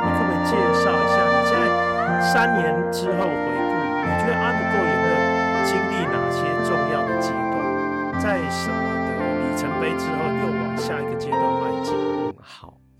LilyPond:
<<
  \new Staff \with { instrumentName = "Flute section" } { \time 4/4 \key f \major \tempo 4 = 58 bes''4 g''8 f''4. f''8 g''8 | a''8 g''8 f''4 f''4 g''4 | g''2.~ g''8 r8 | }
  \new Staff \with { instrumentName = "Oboe" } { \time 4/4 \key f \major d''2 g''8 r8 bes'4 | a'2 d''4 c''4 | g'4 f'2 r4 | }
  \new Staff \with { instrumentName = "Violin section" } { \time 4/4 \key f \major r1 | r1 | r2. bes'4 | }
  \new Staff \with { instrumentName = "Grand piano" } { \time 4/4 \key f \major << { r1 | r1 | r2. bes''4 | } \\ { <f, f'>8 bes8 d''8 f'8 f8 bes8 d''8 f'8 | f,8 a8 c''8 g'8 c8 a8 c''8 g'8 | f,8 a8 c''8 g'8 c8 a'8 c''8 g'8 | } >> }
  \new Staff \with { instrumentName = "Clarinet" } { \time 4/4 \key f \major d'8 c'8 bes4. r8 d'4 | c'2 f'4 e'8 d'8 | c'4 d'8 c'8 a8 bes8 c'8 d'8 | }
>>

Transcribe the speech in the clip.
你可不可以介绍一下，你现在三年之后回顾，你觉得阿土购有没有经历哪些重要的阶段？在什么的里程碑之后，又往下一个阶段迈进？嗯，好。